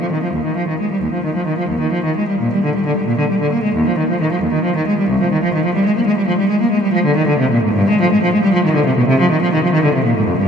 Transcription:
cello
0.01 F3
0.12 D#3
0.23 F3
0.33 D#2
0.45 D#3
0.57 F3
0.68 D#3
0.80 G#3
0.91 G3
1.02 D#2
1.13 F3
1.24 D#3
1.35 F3
1.46 D#3
1.58 F3
1.69 D#2
1.80 D#3
1.92 F3
2.04 D#3
2.16 G#3
2.28 G3
2.40 A#2
2.53 G3
2.64 D3
2.75 G3
2.86 D3
2.97 G3
3.07 A#2
3.18 D3
3.29 G3
3.41 D3
3.52 A#3
3.63 G#3
3.75 D#2
3.87 F3
3.98 D#3
4.10 F3
4.21 D#3
4.32 F3
4.42 D#2
4.53 D#3
4.64 F3
4.76 D#3
4.87 G#3
4.99 G3
5.09 C2
5.21 F3
5.32 D#3
5.43 F3
5.54 D#3
5.65 F3
5.74 G3
5.86 G#3
5.96 A#3
6.07 G#3
6.17 G3
6.27 F3
6.38 G3
6.49 G#3
6.61 A#3
6.71 G#3
6.82 G3
6.93 F3
7.05 D3
7.16 D#3
7.27 D3
7.39 C3
7.51 A#2
7.64 G#2
7.75 G2
7.89 G#3
8.01 F3
8.12 G#3
8.23 F3
8.33 G#3
8.43 G3
8.53 F3
8.64 D#3
8.75 D3
8.86 C3
8.97 B2
9.08 C3
9.20 F3
9.31 D#3
9.42 F3
9.53 D#3
9.64 F3
9.73 D#3
9.83 D3
9.94 C3
10.05 A#2
10.17 G#2
10.27 F2
10.38 G2

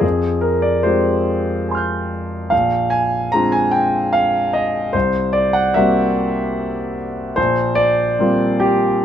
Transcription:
grand piano
0.00 F2 G#4
0.41 A#4
0.62 D5
0.83 G#3 C4 F4 G4 C5
1.69 G#5 C6
1.75 F6 G6
2.50 A#1 F5
2.90 G#5
3.32 G#3 C4 D4 F4 A#5
3.52 G#5
3.71 G5
4.13 F5
4.53 D#5
4.93 C2 C5
5.33 D5
5.53 F#5
5.74 G3 A#3 C4 F#4 E5
7.36 A#1 C5
7.75 D5
8.19 G3 A#3 C4 F4
8.60 G4

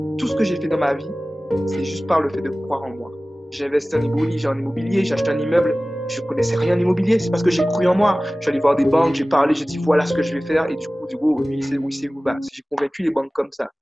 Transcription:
felt piano
Already playing: G2 D#3 A#4
0.29 C#5
0.70 C5
1.51 G2 A#4
2.34 G3
3.94 A#2 A#4
4.76 A#3
5.17 C#5
5.58 C5
6.38 A#2 A#4
7.20 F3
7.59 D#5
8.01 C#5
8.84 C#3 G#4
9.69 F3
10.10 C5
10.52 A#4
11.37 C#3 G#4
12.26 C#4

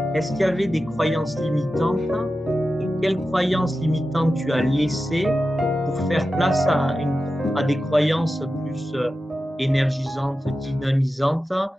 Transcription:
upright piano
Already playing: C#2 G#2 C#3 F3 D5 D#5 F5
0.29 D2
0.67 A#2
1.00 D3 D5
1.37 F3 C5
1.74 D#2 F#4 A#4
2.09 A#2 C#5
2.46 D#3 F#4 D#5
2.82 F#3
3.18 D#2
3.52 C3
3.88 D#3
4.21 C4
4.58 C#2
4.92 G#2
5.24 C#3 D#5
5.59 F3 A#4 F5
5.99 F#2
6.33 C#3 F#5
6.42 F5
6.50 D#5
6.59 F5
6.66 C#5
6.70 A#3
7.07 C#4
7.39 C5
7.43 G#2 D#4
7.81 D#3
8.17 C4
8.54 D#3
9.30 D#5
9.69 D#5
10.06 G#5
10.45 C#2

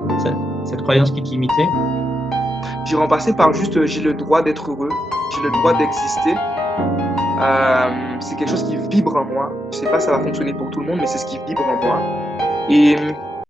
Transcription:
grand piano
0.01 G2 D3 A3
0.07 A#3 C4 A5
0.11 F4
1.49 A#5
1.72 C2 C3 A#3 E4
2.32 G5
3.40 F2 D#3 G#3 G4
4.90 B5
5.11 C6
5.34 C#6
5.54 A#5
5.74 G5
5.96 G#5
6.17 G5
6.36 F5
6.57 D#5
6.77 G2 F3 A#3 C#4 F5
6.99 G#5
7.18 A#5
7.41 G5
7.61 F5
8.45 C3 G#3 A#3 D#4 E4
9.30 C5
9.50 A#4
9.72 G#4
9.85 G4 D#5
9.92 F#4
10.12 F2 D#3 G#3
10.17 D#4
10.99 C5 G5
11.56 C#5 A#5
11.82 D#3 G3 F4 C5 G#5
12.39 A#4 G5

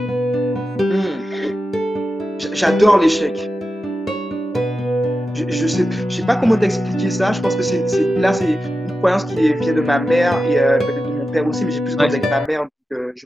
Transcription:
nylon-string guitar
Already playing: B2 D4 F#4 B4
0.08 B3
0.34 D4
0.55 B3
0.79 G3 G4
1.04 D4
1.49 D4
1.73 A4
1.95 D4
2.20 E4
2.42 D4
2.67 G3 B4
2.91 E4
3.14 E4
3.38 E4
3.61 E4
3.83 D4
4.07 C#5
4.31 D4
4.55 B2 B4
4.78 B3
5.03 D4
5.28 D4
5.51 D4
5.73 F#3
5.97 B3
6.21 F#3
6.45 B2
6.70 B3
6.93 D4
7.19 D4
7.44 D4 B4
7.67 F#3
7.92 B3 G4
8.16 F#3
8.40 B2 F#4
8.64 D4
8.89 D4
9.13 D4
9.30 G4
9.36 A4
9.60 B3
9.85 D4
10.07 B3
10.31 B2 B4
10.56 D4
10.80 C#5
11.04 D4
11.28 D4
11.53 B3
12.00 B3
12.22 B2 D5

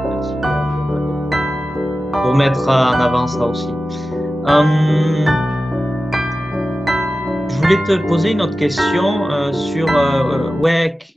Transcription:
grand piano
Already playing: C2 E5 A5 C6 E6
0.04 G3 D4 E4 C5
0.43 D2 F#5 B5 D6 F#6
0.88 F#3 D4 A4 B4
1.32 B5 E6 G6 B6
1.75 F#3 D4 A4 B4
2.13 D5 G5 B5 D6
2.55 F#3 D4 A4 B4
2.93 E2 F#5 B5 D6 F#6
3.33 G3 D4 F#4 B4
4.11 G3 D4 F#4 B4
4.48 G5 C6 E6 G6
4.88 G3 D4 F#4 B4
5.26 B1 A5 D6 F#6 A6
5.71 F#3 D4 E4 C#5
6.13 D6 G6 B6 D7
6.52 F#3 D4 E4 C#5
6.87 B5 E6 G6 B6
7.26 F#3 D4 E4 C#5
7.63 G2 C6 F6 A6 C7
8.03 G3 D4 F4 A4
8.78 G3 D4 F4 A4 A#5 E6 G6 A#6
9.52 G3 D4 F4 A4
9.87 E2 B5 E6 G6 B6
10.26 G3 D4 F#4 A4

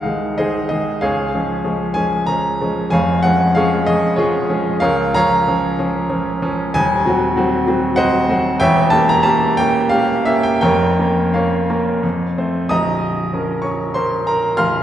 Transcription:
grand piano
Already playing: C2 D#3 G#3 D#4 C5 D#5 F5 F#5
0.06 D#3 G#3 D#4
0.38 D#3 G#3 D#4 G#4 C5 D#5
0.69 D#3 G#3 D#4 D#5
1.01 C#2 G#4 C#5 F5
1.35 F3 G#3 C#4
1.64 F3 G#3 C#4
1.94 F3 G#3 C#4 G#5
2.26 F3 G#3 C#4 A#5
2.61 F3 G#3 C#4
2.90 F1 F2 C#5 F5 G#5
3.23 F3 G#3 C#4 F#5
3.55 F3 G#3 C#4 G#4 C#5 F5
3.86 F3 G#3 C#4 D#5
4.16 F3 G#3 C#4 F4 G#4 C#5
4.50 F3 G#3 C#4
4.80 C#2 A#4 C#5 F5
5.14 F3 C#4 C#5 F5 A#5
5.48 F3 C#4
5.79 F3 C#4
6.10 F3 C#4
6.42 F3 C#4
6.74 D#1 D#2 G#5
7.06 F#3 C4 F#4
7.36 F#3 C4 F#4
7.67 F#3 C4 F#4
7.96 F#3 C4 F#4 C5 D#5 F#5
8.29 F#3 C4 F#4
8.60 E1 E2 C#5 E5 G5
8.90 A#3 C#4 G4 A5
9.09 A#5
9.23 A#3 C#4 G4 A5
9.57 A#3 C#4 G4 G5
9.89 A#3 C#4 G4 F5
10.25 A#3 C#4 G4 E5
10.43 G5
10.61 F1 F2 A#4 C#5 G5
10.99 A#3 C#4 A#4
11.34 A#3 C#4 A#4 C#5 F5
11.70 A#3 C#4 A#4
12.03 F2
12.38 A3 C4 C5
12.69 A#0 A#1 D#5 A#5 D#6
13.33 F3 C#4 A#4
13.62 C#5 C#6
13.94 F3 C#4 A#4 C5 C6
14.27 A#4 A#5
14.57 A#0 A#1 F5 C6 F6

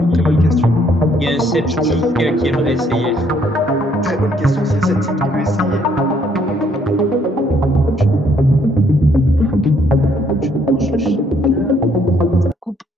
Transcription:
synth arpeggio sound
0.12 F2
0.25 D#3
0.38 F2
0.50 B3
0.63 A#2
0.76 F3
0.88 F2
1.01 D#3
1.14 F2
1.27 B3
1.39 A#2
1.52 F3
1.65 F2
1.77 D#3
1.90 F2
2.03 B3
2.15 A#2
2.28 F3
2.41 F2
2.53 D#3
2.66 F2
2.79 B3
2.91 A#2
3.04 F3
3.17 F2
3.30 D#3
3.42 G#2
3.55 D#4
3.68 C#3
3.81 G#3
3.93 G#2
4.06 F#3
4.19 G#2
4.32 D#4
4.44 C#3
4.57 G#3
4.70 G#2
4.83 F#3
4.96 G#2
5.08 D#4
5.21 C#3
5.34 G#3
5.46 G#2
5.59 F#3
5.72 G#2
5.85 D#4
5.97 C#3
6.10 G#3
6.23 G#2
6.35 F#3
6.48 G#2
6.61 D#4
6.74 C#3
6.86 G#2
6.99 G#3
7.12 B3
7.24 F#3
7.37 C#3
7.50 D#2
7.62 C#3
7.75 D#2
7.88 A#3
8.01 G#2
8.13 D#3
8.26 D#2
8.38 C#3
8.51 D#2
8.64 A#3
8.77 G#2
8.89 D#3
9.02 D#2
9.15 C#3
9.27 D#2
9.40 A#3
9.53 G#2
9.65 D#3
9.78 D#2
9.91 C#3
10.04 D#2
10.17 A#3
10.29 G#2
10.42 D#3
10.55 D#2
10.68 C#3
10.80 D#2
10.93 A#3
11.06 G#2
11.18 D#3
11.32 D#2
11.44 C#3
11.57 F#2
11.70 C#4
11.82 A#2
11.95 F#3
12.08 F#2
12.20 F3
12.33 F#2
12.46 C#4

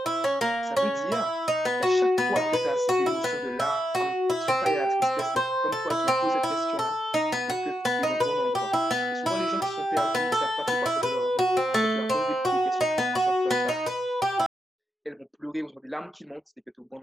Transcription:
cuban tres
0.06 E4
0.24 C#4
0.41 A#3
0.77 C#4
1.12 E4
1.48 D#4
1.65 B3
1.83 F#4
2.18 B3
2.36 D#4
2.53 B4
2.89 F#4
3.06 E4
3.24 B3
3.60 E4
3.95 F#4
4.30 E4
4.48 C4
4.66 G4
5.02 C4
5.19 E4
5.36 C5
5.72 A4
5.90 E4
6.08 C4
6.43 E4
6.79 A4
7.14 D#4
7.32 B3
7.50 F#4
7.85 B3
8.03 D#4
8.20 B4
8.55 G4
8.73 E4
8.91 B3
9.26 E4
9.62 G4
9.97 E4
10.15 B3
10.32 A4
10.68 B3
10.86 E4
11.03 B4
11.39 F#4
11.57 C4
11.74 A3
12.10 C4
12.45 F#4
12.81 D#4
12.98 B3
13.15 F#4
13.51 B3
13.69 D#4
13.86 B4
14.22 G4
14.39 E4

